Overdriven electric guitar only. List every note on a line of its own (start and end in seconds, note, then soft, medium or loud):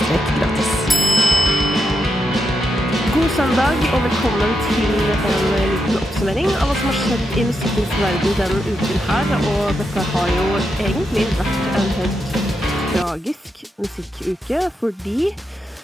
0.00 0.26 D2 medium
0.00 0.27 A2 loud
0.00 0.28 D3 loud
0.28 0.57 D2 medium
0.28 0.57 A2 medium
0.28 0.56 D3 medium
0.57 0.86 D2 medium
0.57 0.86 A2 medium
0.57 0.86 D3 medium
0.87 1.16 G2 medium
0.87 1.16 D3 medium
0.87 1.16 G3 loud
1.17 1.45 G2 medium
1.17 1.45 D3 medium
1.17 1.45 G3 loud
1.46 1.74 G2 medium
1.46 1.73 D3 medium
1.46 1.72 G3 loud
1.73 2.02 G2 medium
1.73 2.03 D3 medium
1.73 2.03 G3 loud
2.03 2.31 B2 medium
2.03 2.30 F#3 medium
2.03 2.31 B3 medium
2.31 2.60 B2 medium
2.31 2.60 F#3 loud
2.31 2.60 B3 loud
2.61 2.92 B2 medium
2.61 2.92 F#3 loud
2.61 2.91 B3 medium
2.92 3.20 B2 medium
2.92 3.21 F#3 medium
2.92 3.21 B3 loud
3.21 3.50 E2 medium
3.21 3.49 B2 loud
3.21 3.49 E3 loud
3.50 3.80 E2 medium
3.50 3.80 B2 loud
3.50 3.81 E3 loud
3.81 4.10 E2 medium
3.81 4.09 B2 medium
3.81 4.08 E3 medium
4.10 4.39 E2 medium
4.10 4.39 B2 medium
4.10 4.38 E3 loud
4.39 4.69 D2 medium
4.39 4.68 A2 medium
4.39 4.68 D3 medium
4.69 4.96 D2 medium
4.69 4.98 A2 loud
4.69 4.98 D3 loud
4.98 5.27 D2 medium
4.98 5.27 A2 medium
4.98 5.26 D3 medium
5.27 5.55 D2 medium
5.27 5.56 A2 medium
5.27 5.56 D3 loud
5.57 5.84 D2 medium
5.57 5.85 A2 medium
5.57 5.86 D3 medium
5.86 5.99 D2 medium
5.86 6.00 A2 medium
6.16 6.29 D2 medium
6.16 6.30 A2 medium
6.45 6.58 D2 medium
6.45 6.58 A2 medium
6.75 7.02 C3 medium
6.75 7.02 G3 medium
6.75 7.04 C4 medium
7.03 7.17 C3 medium
7.03 7.17 G3 medium
7.33 7.47 C3 medium
7.33 7.47 G3 medium
7.61 7.76 C3 medium
7.61 7.76 G3 medium
7.90 8.19 D2 medium
7.90 8.19 A2 medium
7.90 8.21 D3 medium
8.20 8.35 D2 medium
8.20 8.35 A2 medium
8.49 8.64 D2 medium
8.49 8.64 A2 medium
8.79 8.93 D2 medium
8.79 8.94 A2 medium
9.09 9.37 G2 medium
9.09 9.37 D3 medium
9.09 9.39 G3 medium
9.38 9.52 G2 medium
9.38 9.53 D3 medium
9.68 9.82 G2 medium
9.68 9.82 D3 medium
9.97 10.11 G2 medium
9.97 10.11 D3 medium
10.27 10.55 D2 medium
10.27 10.56 A2 medium
10.27 10.57 D3 medium
10.56 10.70 D2 medium
10.56 10.71 A2 medium
10.86 11.00 D2 medium
10.86 11.00 A2 medium
11.17 11.30 D2 medium
11.17 11.30 A2 medium
11.45 11.73 C3 medium
11.45 11.74 G3 medium
11.45 11.75 C4 medium
11.75 11.88 C3 medium
11.75 11.89 G3 medium
12.04 12.18 C3 medium
12.04 12.18 G3 medium
12.34 12.47 C3 medium
12.34 12.48 G3 loud
12.62 12.92 D2 medium
12.62 12.92 A2 medium
12.62 12.92 D3 loud
12.93 13.02 D2 medium
12.93 13.02 A2 medium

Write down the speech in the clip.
gratis. God søndag og velkommen til en liten oppsummering av hva som har skjedd i musikkens verden den uken her. Og dette har jo egentlig vært en helt tragisk musikkuke, fordi